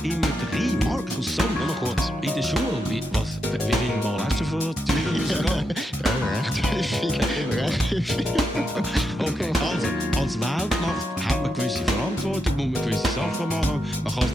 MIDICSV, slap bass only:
0, 0, Header, 1, 3, 480
1, 0, Start_track
1, 0, Tempo, 582524
1, 669, Time_signature, 4, 2, 24, 8
1, 11812, End_track
2, 0, Start_track
2, 0, Title_t, "Slap bass"
2, 0, Program_c, 0, 36
2, 0, Note_on_c, 0, 38, 76
2, 129, Note_off_c, 0, 38, 0
2, 191, Note_on_c, 0, 34, 92
2, 370, Note_off_c, 0, 34, 0
2, 428, Note_on_c, 0, 39, 101
2, 789, Note_off_c, 0, 39, 0
2, 1043, Note_on_c, 0, 39, 92
2, 1123, Note_off_c, 0, 39, 0
2, 1284, Note_on_c, 0, 39, 85
2, 1363, Note_off_c, 0, 39, 0
2, 1524, Note_on_c, 0, 42, 90
2, 1630, Note_on_c, 0, 51, 115
2, 1642, Note_off_c, 0, 42, 0
2, 1810, Note_off_c, 0, 51, 0
2, 2005, Note_on_c, 0, 39, 90
2, 2084, Note_off_c, 0, 39, 0
2, 2350, Note_on_c, 0, 30, 92
2, 2530, Note_off_c, 0, 30, 0
2, 2590, Note_on_c, 0, 32, 106
2, 2770, Note_off_c, 0, 32, 0
2, 2829, Note_on_c, 0, 32, 97
2, 3009, Note_off_c, 0, 32, 0
2, 3204, Note_on_c, 0, 44, 87
2, 3283, Note_off_c, 0, 44, 0
2, 3443, Note_on_c, 0, 42, 71
2, 3523, Note_off_c, 0, 42, 0
2, 3550, Note_on_c, 0, 44, 84
2, 3650, Note_off_c, 0, 44, 0
2, 3684, Note_on_c, 0, 32, 83
2, 3763, Note_off_c, 0, 32, 0
2, 3924, Note_on_c, 0, 37, 90
2, 4003, Note_off_c, 0, 37, 0
2, 4165, Note_on_c, 0, 32, 85
2, 4244, Note_off_c, 0, 32, 0
2, 4271, Note_on_c, 0, 34, 78
2, 4371, Note_off_c, 0, 34, 0
2, 4405, Note_on_c, 0, 35, 87
2, 4510, Note_off_c, 0, 35, 0
2, 4510, Note_on_c, 0, 37, 110
2, 4690, Note_off_c, 0, 37, 0
2, 4884, Note_on_c, 0, 37, 89
2, 4963, Note_off_c, 0, 37, 0
2, 5126, Note_on_c, 0, 39, 83
2, 5204, Note_off_c, 0, 39, 0
2, 5364, Note_on_c, 0, 37, 86
2, 5443, Note_off_c, 0, 37, 0
2, 5469, Note_on_c, 0, 49, 99
2, 5649, Note_off_c, 0, 49, 0
2, 5844, Note_on_c, 0, 37, 91
2, 5923, Note_off_c, 0, 37, 0
2, 6190, Note_on_c, 0, 32, 82
2, 6370, Note_off_c, 0, 32, 0
2, 6428, Note_on_c, 0, 34, 105
2, 6609, Note_off_c, 0, 34, 0
2, 6667, Note_on_c, 0, 34, 97
2, 6848, Note_off_c, 0, 34, 0
2, 7044, Note_on_c, 0, 46, 78
2, 7123, Note_off_c, 0, 46, 0
2, 7281, Note_on_c, 0, 34, 82
2, 7361, Note_off_c, 0, 34, 0
2, 7387, Note_on_c, 0, 34, 91
2, 7568, Note_off_c, 0, 34, 0
2, 7628, Note_on_c, 0, 38, 91
2, 7809, Note_off_c, 0, 38, 0
2, 7868, Note_on_c, 0, 34, 91
2, 8049, Note_off_c, 0, 34, 0
2, 8108, Note_on_c, 0, 39, 102
2, 8469, Note_off_c, 0, 39, 0
2, 8721, Note_on_c, 0, 39, 82
2, 8801, Note_off_c, 0, 39, 0
2, 8961, Note_on_c, 0, 39, 78
2, 9041, Note_off_c, 0, 39, 0
2, 9201, Note_on_c, 0, 42, 98
2, 9281, Note_off_c, 0, 42, 0
2, 9308, Note_on_c, 0, 51, 93
2, 9489, Note_off_c, 0, 51, 0
2, 9682, Note_on_c, 0, 39, 98
2, 9762, Note_off_c, 0, 39, 0
2, 10027, Note_on_c, 0, 30, 77
2, 10208, Note_off_c, 0, 30, 0
2, 10270, Note_on_c, 0, 32, 101
2, 10450, Note_off_c, 0, 32, 0
2, 10508, Note_on_c, 0, 32, 100
2, 10689, Note_off_c, 0, 32, 0
2, 10884, Note_on_c, 0, 44, 93
2, 10963, Note_off_c, 0, 44, 0
2, 11123, Note_on_c, 0, 44, 78
2, 11203, Note_off_c, 0, 44, 0
2, 11229, Note_on_c, 0, 32, 96
2, 11410, Note_off_c, 0, 32, 0
2, 11468, Note_on_c, 0, 32, 92
2, 11649, Note_off_c, 0, 32, 0
2, 11711, Note_on_c, 0, 37, 92
2, 11812, Note_off_c, 0, 37, 0
2, 11812, End_track
3, 0, Start_track
3, 0, Title_t, "Muted slap bass strokes"
3, 3073, Note_on_c, 9, 29, 47
3, 3155, Note_off_c, 9, 29, 0
3, 6910, Note_on_c, 9, 29, 51
3, 6993, Note_off_c, 9, 29, 0
3, 10752, Note_on_c, 9, 29, 49
3, 10835, Note_off_c, 9, 29, 0
3, 11812, End_track
0, 0, End_of_file